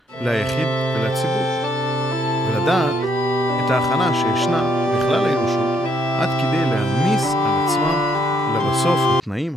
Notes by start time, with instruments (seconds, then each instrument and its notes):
0.13 cello C3, viola C4, violin A4 E5
1.13 violin G5
1.62 cello C3, viola D4, violin A5
2.11 viola E4
2.58 viola F4
3.03 cello B2, viola G4, violin G4 B5
3.50 viola D4
3.97 viola E4
4.42 viola F4, violin D5
4.89 viola G4
5.37 viola F4
5.83 cello C3, viola E4, violin G4 E5
6.78 violin G5
7.22 cello D3, viola D4, violin G4 B5
7.69 violin F4
8.14 violin G4
8.61 cello C3, viola E4, violin C6
9.06 viola F4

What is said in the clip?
ליחיד ולציבור. ולדעת את ההכנה שישנה בכלל האנושות עד כדי להעמיס על עצמם לבסוף התנאים